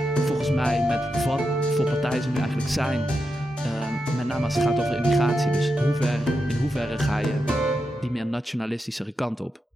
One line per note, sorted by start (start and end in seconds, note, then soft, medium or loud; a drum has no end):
0.00 0.34 D2 medium
0.00 0.39 A4 medium
0.16 high conga medium
0.16 maracas medium
0.40 1.10 G1 medium
0.40 0.64 D5 medium
0.40 high conga soft
0.40 maracas soft
0.64 0.88 F4 medium
0.64 high conga soft
0.64 low conga medium
0.64 maracas medium
0.89 1.13 D4 medium
0.89 high conga soft
0.89 maracas soft
1.13 2.29 D2 medium
1.13 1.38 F4 medium
1.13 high conga medium
1.13 maracas medium
1.38 1.86 A4 medium
1.38 high conga medium
1.38 maracas soft
1.62 high conga soft
1.62 maracas medium
1.87 2.34 D4 medium
1.87 high conga soft
1.87 maracas soft
2.11 high conga loud
2.11 maracas medium
2.35 3.05 G1 medium
2.35 2.83 G4 medium
2.35 high conga medium
2.35 maracas soft
2.60 high conga soft
2.60 maracas medium
2.84 3.08 D4 medium
2.84 high conga soft
2.84 maracas soft
3.08 4.24 D2 medium
3.08 3.56 G4 medium
3.08 high conga medium
3.08 maracas medium
3.33 maracas soft
3.57 3.81 D4 medium
3.57 high conga soft
3.57 maracas medium
3.82 4.29 A4 medium
3.82 high conga soft
3.82 maracas soft
4.06 high conga medium
4.06 maracas medium
4.31 5.00 G1 medium
4.31 4.55 D5 medium
4.31 high conga soft
4.31 maracas soft
4.55 4.79 F4 medium
4.55 high conga soft
4.55 low conga medium
4.55 maracas medium
4.79 5.03 D4 medium
4.79 high conga soft
4.79 maracas soft
5.04 6.20 D2 medium
5.04 5.28 F4 medium
5.04 high conga medium
5.04 maracas medium
5.28 5.76 A4 medium
5.28 high conga medium
5.28 maracas soft
5.53 high conga soft
5.53 maracas medium
5.77 6.25 D4 medium
5.77 high conga soft
5.77 maracas soft
6.02 high conga medium
6.02 maracas medium
6.26 6.95 G1 medium
6.26 6.74 G4 medium
6.26 high conga medium
6.26 maracas soft
6.50 high conga soft
6.50 maracas medium
6.75 6.99 D4 medium
6.75 high conga soft
6.75 maracas soft
6.99 7.42 D2 medium
6.99 7.47 G4 medium
6.99 high conga medium
6.99 maracas medium
7.23 high conga loud
7.23 maracas soft
7.48 7.71 D2 medium
7.48 7.71 D4 medium
7.48 7.71 A4 medium
7.48 7.71 C5 loud
7.48 low conga loud
7.48 maracas loud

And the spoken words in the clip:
volgens mij, met wat voor partijen ze nu eigenlijk zijn. Uh, met name als het gaat over immigratie. Dus hoe ver, in hoeverre ga je die meer nationalistischere kant op?